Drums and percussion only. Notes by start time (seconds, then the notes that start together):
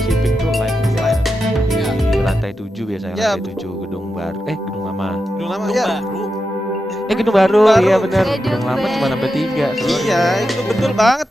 0.10 cabasa
0.26 cabasa
0.54 cabasa, claves
0.69 cabasa
0.84 frame drum, cabasa
1.13 kick, cabasa
1.26 snare, cabasa
1.42 cabasa
1.55 kick, frame drum
1.71 cabasa
1.85 cabasa
1.99 kick, cabasa
2.13 cross-stick, claves
2.27 cross-stick, frame drum, cabasa, claves
2.86 claves
3.57 snare
5.17 claves
5.88 snare
6.75 claves
6.90 claves
7.48 claves
7.75 frame drum
8.19 snare, frame drum
8.47 frame drum
9.78 claves
10.49 snare
10.78 frame drum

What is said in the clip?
shipping tuh live dia Offline. kan. Di Ya. lantai 7 biasanya Ya, lantai 7 gedung baru. Eh gedung lama. Gedung lama Gedung ya. baru. Eh gedung baru, Baru. iya bener. Gedung Gedung lama cuma sampai baru. 3 Iya, itu betul banget,